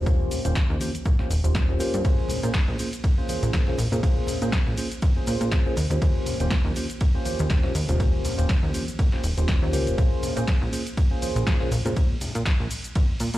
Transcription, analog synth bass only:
0.00 0.27 D#1 medium
0.45 0.53 D#1 medium
0.70 0.78 D#2 loud
1.06 1.16 A#1 loud
1.20 1.28 D#1 soft
1.30 1.41 D#1 medium
1.44 1.68 D#1 medium
1.69 1.77 D#1 loud
1.80 1.91 G2 soft
1.94 2.02 G2 medium
2.05 2.15 A#1 loud
2.43 2.51 A#2 medium
2.68 2.76 A#1 loud
3.43 3.51 A#1 medium
3.53 3.64 A#2 medium
3.78 3.88 A#1 medium
3.92 4.23 A#2 medium
4.42 4.50 A#2 medium
4.67 4.75 A#1 loud
5.03 5.13 F2 loud
5.16 5.25 A#2 soft
5.27 5.37 A#2 medium
5.41 5.72 A#2 medium
5.77 5.87 D#2 medium
5.90 5.98 D#2 medium
6.02 6.12 D#2 loud
6.40 6.48 D#1 medium
6.65 6.73 D#2 loud
7.40 7.48 D#2 medium
7.50 7.60 D#1 loud
7.75 7.85 D#2 medium
7.89 8.20 D#1 medium
8.38 8.47 D#1 medium
8.63 8.71 D#2 loud
8.99 9.09 A#1 loud
9.13 9.22 D#1 soft
9.24 9.34 D#1 medium
9.38 9.62 D#1 medium
9.63 9.75 D#2 loud
9.74 9.89 C#2 medium
9.87 9.95 D#1 medium
9.98 10.08 A#1 loud
10.37 10.45 A#2 medium
10.62 10.70 A#1 loud
11.36 11.44 A#1 loud
11.47 11.57 A#2 loud
11.72 11.82 A#1 medium
11.86 12.17 A#2 medium
12.35 12.43 A#2 medium
12.60 12.68 A#1 loud
12.96 13.06 F2 loud
13.09 13.18 A#2 soft
13.20 13.30 A#2 medium
13.34 13.38 A#2 medium

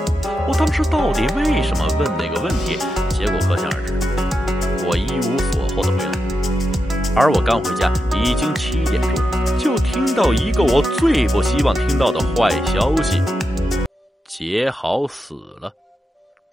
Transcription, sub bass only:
0.07 0.21 D#2 loud
0.53 0.94 D#2 medium
0.98 1.46 D#1 medium
1.45 1.90 A#1 medium
1.89 2.03 D#2 medium
2.50 2.64 F#1 loud
2.96 3.37 F#1 medium
3.40 3.54 F#2 medium
3.87 4.28 F#1 loud
4.32 4.74 F#1 medium
4.92 5.06 F#1 loud
5.38 5.79 F#1 medium
5.83 5.97 F#2 medium
6.29 6.70 F#1 medium
6.74 7.16 F#1 medium
7.35 7.48 B1 loud
7.81 8.22 B1 medium
8.26 8.39 F#1 medium
8.72 9.13 B1 medium
9.16 9.59 B1 medium
9.77 9.91 B1 loud
10.24 10.64 B1 medium
10.69 10.82 F#1 medium
11.15 11.55 B1 medium
11.59 12.01 B1 medium
12.20 12.33 F#1 loud
12.66 13.07 F#1 medium
13.10 13.24 F#2 medium
13.57 13.86 F#1 loud

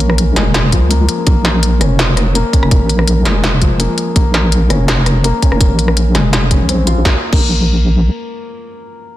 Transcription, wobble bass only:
0.00 0.38 A#1 medium
0.36 0.72 F1 loud
0.73 1.08 C#2 medium
1.27 1.83 A#1 medium
1.81 2.43 F1 loud
2.63 2.82 F1 medium
2.81 3.27 A#1 medium
3.26 3.88 F1 loud
4.16 4.72 A#1 medium
4.70 5.33 F1 loud
5.52 5.72 F1 medium
5.70 6.16 A#1 medium
6.15 6.62 F1 loud
6.60 6.71 C#2 loud
6.69 7.04 A#1 loud
7.05 7.15 A#1 medium
7.33 8.10 A#1 medium

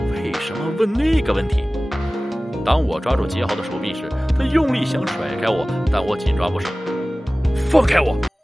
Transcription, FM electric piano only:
0.00 0.50 G#3 medium
0.00 0.50 C#4 medium
0.00 0.50 F4 medium
0.00 0.51 A#4 loud
0.55 0.69 G#3 medium
0.55 0.70 C#4 medium
0.55 0.70 F4 medium
0.55 0.70 A#4 loud
1.12 1.29 G#3 medium
1.12 1.30 C#4 medium
1.12 1.30 F4 medium
1.12 1.30 A#4 loud
1.73 2.08 G#3 medium
1.73 2.08 C#4 medium
1.73 2.08 F4 medium
1.73 2.09 C5 medium
2.13 2.47 G#3 medium
2.13 2.48 C#4 medium
2.13 2.48 F4 medium
2.13 2.48 A#4 medium
2.52 3.06 F#3 medium
2.52 3.06 C4 medium
2.52 3.06 D#4 medium
2.52 3.07 A#4 loud
3.10 3.66 F#3 medium
3.10 3.66 D#4 medium
3.10 3.67 A#4 loud
3.10 3.66 C5 medium
3.71 3.85 F#3 medium
3.71 3.85 C4 medium
3.71 3.86 D#4 medium
3.71 3.86 A#4 loud
4.28 4.45 F#3 medium
4.28 4.45 C4 medium
4.28 4.46 D#4 medium
4.28 4.46 A#4 loud
4.89 5.24 F#3 medium
4.89 5.24 C4 medium
4.89 5.24 D#4 medium
4.89 5.24 C5 medium
5.28 5.63 F#3 medium
5.28 5.63 C4 medium
5.28 5.64 D#4 medium
5.28 5.64 A#4 medium
5.67 6.21 F#3 medium
5.67 6.22 C4 medium
5.67 6.22 D#4 medium
5.67 6.22 A#4 loud
6.25 6.81 F#3 medium
6.25 6.82 C4 medium
6.25 6.82 D#4 medium
6.25 6.82 A#4 loud
6.86 7.01 F#3 medium
6.86 7.01 C4 medium
6.86 7.01 D#4 medium
6.86 7.02 A#4 loud
7.44 7.61 F#3 medium
7.44 7.61 C4 medium
7.44 7.62 D#4 medium
7.44 7.62 A#4 medium
8.05 8.28 F#3 medium
8.05 8.28 C4 medium
8.05 8.28 D#4 medium
8.05 8.28 C5 medium

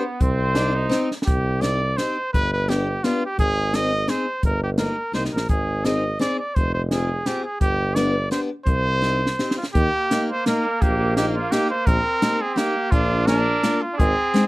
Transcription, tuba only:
0.20 0.90 C2 medium
1.27 1.97 C2 medium
2.34 3.02 G1 medium
3.38 4.06 G#1 medium
4.43 4.89 G1 medium
5.13 5.31 C2 medium
5.33 5.48 A#1 medium
5.49 6.19 G#1 medium
6.57 7.25 F1 medium
7.61 8.30 G1 medium
8.66 9.37 C2 medium
9.75 9.88 D#2 loud
10.82 11.50 A#1 medium
11.87 12.00 A#1 loud
12.92 13.62 A#1 medium
13.99 14.12 G#1 loud

